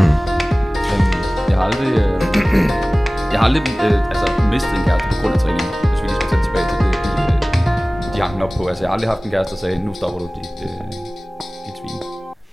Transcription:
0.00 0.46 F1 loud
0.00 1.12 D#4 medium
0.00 7.73 D#4 medium
0.00 7.73 F4 medium
0.00 0.26 F4 medium
0.00 0.42 G#4 loud
0.00 3.89 G#4 medium
0.00 0.43 F5 loud
0.00 kick loud
0.00 tambourine soft
0.00 djembe tone medium
0.26 1.78 F4 loud
0.26 tambourine medium
0.26 djembe tone medium
0.40 finger snap medium
0.40 tambourine medium
0.40 djembe slap medium
0.51 1.43 F1 medium
0.51 1.88 G#4 medium
0.51 kick loud
0.51 tambourine soft
0.51 djembe tone loud
0.74 0.99 A#4 medium
0.74 tambourine medium
0.74 djembe slap medium
0.74 djembe tone medium
0.88 tambourine medium
0.88 djembe slap medium
0.99 2.27 A#4 loud
0.99 kick loud
0.99 tambourine soft
0.99 djembe tone medium
1.12 1.61 D#4 medium
1.12 finger snap medium
1.23 tambourine medium
1.23 djembe tone medium
1.36 3.17 C4 medium
1.36 tambourine medium
1.48 kick loud
1.48 tambourine soft
1.48 djembe tone medium
1.61 1.85 D#4 medium
1.72 finger snap medium
1.72 tambourine medium
1.72 djembe slap loud
1.72 djembe tone medium
1.85 3.48 D#4 medium
1.85 tambourine soft
1.96 2.40 F1 loud
1.96 2.93 G#4 loud
1.96 kick loud
1.96 tambourine soft
1.96 djembe tone medium
2.21 3.39 C5 medium
2.21 tambourine medium
2.21 djembe tone medium
2.34 finger snap medium
2.34 tambourine soft
2.34 djembe slap medium
2.45 3.37 F1 medium
2.45 3.72 A#4 loud
2.45 kick loud
2.45 tambourine soft
2.45 djembe tone medium
2.69 3.06 F4 medium
2.69 tambourine medium
2.69 djembe slap medium
2.69 djembe tone medium
2.82 tambourine soft
2.82 djembe slap medium
2.93 4.30 G#4 loud
2.93 kick loud
2.93 tambourine soft
2.93 djembe tone medium
3.06 3.78 F4 medium
3.06 finger snap medium
3.17 tambourine medium
3.17 djembe tone medium
3.30 4.30 F5 loud
3.30 tambourine soft
3.41 kick loud
3.41 tambourine soft
3.41 djembe tone medium
3.54 4.99 D#4 medium
3.66 finger snap medium
3.66 tambourine medium
3.66 djembe tone medium
3.79 3.89 F4 loud
3.79 tambourine soft
3.90 4.33 F1 loud
3.90 7.76 A#4 medium
3.90 kick loud
3.90 tambourine soft
3.90 djembe tone medium
4.14 5.66 F4 loud
4.14 tambourine medium
4.14 djembe tone medium
4.27 finger snap medium
4.27 tambourine soft
4.27 djembe slap medium
4.38 5.30 F1 medium
4.38 5.75 G#4 loud
4.38 kick loud
4.38 tambourine soft
4.38 djembe tone medium
4.62 4.86 A#4 medium
4.62 tambourine medium
4.62 djembe slap medium
4.62 djembe tone medium
4.75 tambourine soft
4.75 djembe slap medium
4.86 6.14 A#4 loud
4.86 kick loud
4.86 tambourine soft
4.86 djembe tone medium
5.00 5.48 D#4 medium
5.00 finger snap medium
5.10 tambourine medium
5.10 djembe tone medium
5.24 7.04 C4 medium
5.24 tambourine soft
5.34 kick loud
5.34 tambourine soft
5.34 djembe tone medium
5.48 5.72 D#4 loud
5.59 finger snap medium
5.59 tambourine medium
5.59 djembe slap loud
5.59 djembe tone medium
5.72 7.34 D#4 medium
5.72 tambourine medium
5.83 6.27 F1 loud
5.83 6.80 G#4 loud
5.83 kick loud
5.83 tambourine soft
5.83 djembe tone medium
6.07 7.26 C5 medium
6.07 tambourine medium
6.07 djembe tone medium
6.20 finger snap medium
6.20 tambourine medium
6.20 djembe slap medium
6.31 7.04 F1 medium
6.31 7.59 A#4 loud
6.31 kick loud
6.31 tambourine soft
6.31 djembe tone medium
6.55 6.93 F4 medium
6.55 tambourine medium
6.55 djembe slap medium
6.55 djembe tone medium
6.68 tambourine medium
6.68 djembe slap medium
6.80 8.16 G#4 loud
6.80 kick loud
6.80 high tom medium
6.80 tambourine soft
6.80 djembe tone medium
6.93 7.66 F4 medium
6.93 finger snap medium
6.93 snare medium
7.04 7.48 F1 loud
7.04 high tom medium
7.04 tambourine medium
7.04 djembe tone medium
7.17 8.17 F5 loud
7.17 mid tom medium
7.17 tambourine medium
7.28 kick loud
7.28 mid tom medium
7.28 tambourine soft
7.28 djembe tone medium
7.42 9.04 D#4 medium
7.42 snare medium
7.53 7.62 F2 medium
7.53 finger snap medium
7.53 mid tom loud
7.53 tambourine medium
7.53 djembe tone medium
7.66 7.74 A#1 medium
7.66 9.17 F4 loud
7.66 mid tom medium
7.66 tambourine medium
7.77 12.34 F4 medium
7.77 12.34 C5 medium
7.77 12.34 G5 medium
7.77 11.63 G#5 medium
7.77 tambourine soft
7.77 impact medium
8.02 tambourine medium
8.14 finger snap medium
8.14 tambourine medium
8.25 tambourine soft
8.51 tambourine medium
8.63 tambourine soft
8.73 tambourine soft
8.87 finger snap medium
8.98 tambourine medium
9.11 tambourine soft
9.22 tambourine soft
9.47 finger snap medium
9.47 tambourine medium
9.59 tambourine soft
9.70 tambourine soft
9.95 tambourine medium
10.07 finger snap medium
10.07 tambourine soft
10.19 tambourine soft
10.43 tambourine medium
10.57 tambourine soft
10.67 tambourine soft
10.81 finger snap medium
10.92 tambourine medium
11.05 tambourine soft
11.16 tambourine soft
11.40 finger snap medium
11.40 tambourine loud
11.53 tambourine medium
11.64 12.34 C6 medium
11.64 tambourine soft
11.88 tambourine medium
12.01 finger snap medium
12.01 tambourine medium
12.12 tambourine soft

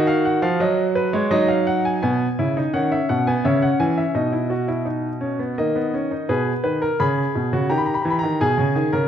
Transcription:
0.00 0.42 D#3 medium
0.00 1.28 F#4 medium
0.07 0.25 F5 medium
0.25 0.43 F#5 medium
0.42 0.60 F3 medium
0.42 0.60 F5 medium
0.60 1.12 F#3 medium
0.60 0.82 D#5 medium
0.95 1.13 B4 medium
1.13 1.31 G#3 medium
1.13 1.31 C#5 medium
1.31 2.00 F#3 medium
1.31 2.00 D#4 medium
1.31 1.49 D#5 medium
1.48 1.66 F5 medium
1.67 1.84 F#5 medium
1.85 2.01 G#5 medium
2.03 2.25 B2 medium
2.03 2.25 B3 medium
2.03 2.72 G#5 medium
2.39 2.61 C#3 medium
2.39 2.56 E4 medium
2.57 2.74 D#4 medium
2.74 2.96 D#3 medium
2.74 3.25 C#4 medium
2.74 2.91 F#5 medium
2.92 3.09 E5 medium
3.09 3.31 B2 medium
3.09 3.26 F#5 medium
3.27 3.44 B3 medium
3.27 3.44 G#5 medium
3.45 3.67 C#3 medium
3.45 4.13 C#4 medium
3.45 3.62 E5 medium
3.62 3.79 F#5 medium
3.80 4.02 E3 medium
3.80 3.97 G#5 medium
3.98 4.15 E5 medium
4.15 5.54 B2 medium
4.15 4.32 D#4 medium
4.15 5.54 D#5 medium
4.32 4.50 E4 soft
4.50 4.68 F#4 medium
4.68 4.86 E4 medium
4.85 5.08 D#4 soft
5.21 5.39 C#4 soft
5.39 5.57 B3 soft
5.58 6.27 D#3 soft
5.58 5.75 A#3 medium
5.58 6.27 D#5 medium
5.76 5.93 B3 soft
5.94 6.11 C#4 medium
6.11 6.29 D#4 soft
6.29 6.51 B2 medium
6.29 6.51 G#4 medium
6.29 6.62 B4 medium
6.64 6.86 D#3 medium
6.64 6.81 B4 medium
6.82 6.99 A#4 medium
7.00 7.22 C#3 medium
7.00 7.51 G#4 medium
7.00 7.68 B5 medium
7.35 7.52 B2 medium
7.53 7.70 C#3 medium
7.53 7.70 F#4 medium
7.70 7.92 D#3 medium
7.70 8.38 G4 medium
7.70 7.78 A#5 medium
7.78 7.86 B5 medium
7.86 7.94 A#5 medium
7.94 8.02 B5 medium
8.02 8.22 E3 medium
8.02 8.10 A#5 soft
8.10 8.18 B5 medium
8.19 8.40 A#5 medium
8.23 8.40 D#3 medium
8.41 8.58 B2 medium
8.41 8.92 G#4 medium
8.41 9.07 G#5 medium
8.58 8.75 C#3 medium
8.75 8.92 D#3 medium
8.93 9.07 C#3 medium
8.93 9.07 A#4 medium

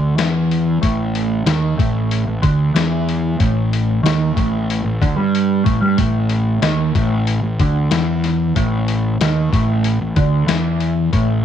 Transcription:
0.00 0.16 D2 medium
0.00 0.17 D3 loud
0.17 0.77 E2 medium
0.17 0.80 E3 loud
0.17 snare loud
0.17 open hi-hat medium
0.51 open hi-hat soft
0.82 1.43 A1 medium
0.82 1.45 A2 loud
0.82 kick loud
0.82 open hi-hat medium
1.15 open hi-hat medium
1.46 1.76 D#2 medium
1.46 1.77 D#3 loud
1.46 snare loud
1.46 open hi-hat medium
1.78 2.24 A1 medium
1.78 2.25 A2 medium
1.78 kick loud
1.78 open hi-hat medium
2.11 open hi-hat medium
2.26 2.41 A1 medium
2.26 2.42 A2 medium
2.42 2.73 D2 loud
2.42 2.74 D3 loud
2.42 kick loud
2.42 open hi-hat medium
2.74 3.36 E2 medium
2.74 3.38 E3 loud
2.74 snare loud
2.74 open hi-hat medium
3.09 open hi-hat medium
3.39 4.01 A1 medium
3.39 4.03 A2 medium
3.39 kick loud
3.39 open hi-hat medium
3.73 open hi-hat medium
4.03 4.33 D#2 medium
4.03 4.35 D#3 loud
4.03 snare loud
4.03 open hi-hat medium
4.35 4.82 A1 medium
4.35 4.83 A2 medium
4.35 kick medium
4.35 open hi-hat soft
4.70 open hi-hat medium
4.83 4.99 A1 medium
4.83 5.01 A2 medium
5.02 5.16 D2 medium
5.02 5.16 D3 loud
5.02 kick loud
5.02 open hi-hat medium
5.16 5.61 G2 medium
5.16 5.64 G3 loud
5.35 open hi-hat medium
5.64 5.81 A1 medium
5.64 5.80 A2 medium
5.64 kick medium
5.64 open hi-hat soft
5.81 5.97 G2 medium
5.81 5.96 G3 loud
5.97 6.58 A1 medium
5.97 6.61 A2 medium
5.97 kick medium
5.97 open hi-hat medium
6.30 open hi-hat medium
6.62 6.92 D#2 medium
6.62 6.93 D#3 loud
6.62 snare loud
6.62 open hi-hat medium
6.95 7.39 A1 medium
6.95 7.42 A2 medium
6.95 kick loud
6.95 open hi-hat medium
7.27 open hi-hat medium
7.41 7.57 A1 medium
7.41 7.59 A2 medium
7.59 7.89 D2 medium
7.59 7.92 D3 medium
7.59 kick loud
7.59 open hi-hat medium
7.91 8.51 E2 medium
7.91 8.55 E3 loud
7.91 snare loud
7.91 open hi-hat medium
8.24 snare soft
8.24 open hi-hat medium
8.56 9.16 A1 medium
8.56 9.19 A2 loud
8.56 kick loud
8.56 open hi-hat medium
8.88 open hi-hat medium
9.20 9.49 D#2 medium
9.20 9.51 D#3 medium
9.20 snare loud
9.20 open hi-hat medium
9.52 9.97 A1 medium
9.52 9.99 A2 loud
9.52 kick loud
9.52 open hi-hat medium
9.84 open hi-hat medium
10.01 10.15 A1 medium
10.01 10.16 A2 medium
10.16 10.46 D2 medium
10.16 10.46 D3 loud
10.16 kick loud
10.16 open hi-hat medium
10.47 11.09 E2 medium
10.47 11.11 E3 loud
10.47 snare loud
10.47 open hi-hat medium
10.80 open hi-hat medium
11.12 11.45 A1 medium
11.12 11.45 A2 loud
11.12 kick loud
11.12 open hi-hat medium

